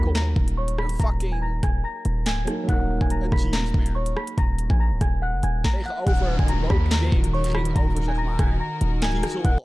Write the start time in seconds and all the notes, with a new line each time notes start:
Already playing: D#2 F#3 A#3 D#4 A#4 B5 B6
0.15 A#5 A#6, snare, clap, closed hi-hat
0.36 D#1, kick
0.48 closed hi-hat
0.57 C#5 C#6
0.68 closed hi-hat
0.78 B5 B6, cross-stick
0.89 closed hi-hat
1.00 D#1 A#5 A#6, kick, closed hi-hat
1.20 closed hi-hat
1.32 G#5 G#6
1.42 A#5 A#6
1.63 D#1 G#5 G#6, kick, cross-stick, closed hi-hat
1.84 A#5 A#6
2.05 D#1, closed hi-hat
2.26 C#1 G#5 G#6, snare, clap, closed hi-hat
2.38 D#1
2.45 F#3 A#3 D#4, cross-stick, closed hi-hat
2.50 A#4
2.64 F#3 A#3
2.69 D#1 D#4 F#5 F#6, kick, closed hi-hat
2.74 A#4
3.01 D#1 G#5 G#6, kick
3.10 A#5 A#6, closed hi-hat
3.32 D#1 B5 B6, kick, cross-stick
3.53 A#5 A#6, snare, clap, closed hi-hat
3.74 D#1, kick
3.86 closed hi-hat
3.95 C#5 C#6
4.06 closed hi-hat
4.16 B5 B6, cross-stick
4.27 closed hi-hat
4.38 D#1 A#5 A#6, kick, closed hi-hat
4.59 closed hi-hat
4.70 A#1 G#5 G#6, kick
4.80 A#5 A#6
4.91 C#1
5.01 D#1 G#5 G#6, kick, cross-stick, closed hi-hat
5.22 F#5 F#6
5.33 F#1
5.43 D#1 G#5 G#6, closed hi-hat
5.64 A#5 A#6, kick, snare
5.86 F#5 F#6
6.07 D#1 D#3 D#4 F#4 A#4 F#5 F#6, kick, closed hi-hat, downlifter
6.39 D#1 G#5 G#6, kick
6.48 A#5 A#6, closed hi-hat
6.70 D#2 B5 B6, kick, cross-stick
6.91 A#5 A#6, snare, clap, closed hi-hat
7.12 D#1, kick
7.24 closed hi-hat
7.33 C#5 C#6
7.44 closed hi-hat
7.55 B5 B6, cross-stick
7.65 closed hi-hat
7.76 D#1 A#5 A#6, kick, closed hi-hat
7.97 closed hi-hat
8.08 G#5 G#6
8.18 A#5 A#6
8.39 D#1 G#5 G#6, kick, cross-stick, closed hi-hat
8.60 A#5 A#6
8.81 D#1, closed hi-hat
9.02 C#1 G#5 G#6, snare, clap, closed hi-hat
9.14 D#1
9.23 cross-stick, closed hi-hat
9.44 D#1 D#3 F#5 F#6, kick, closed hi-hat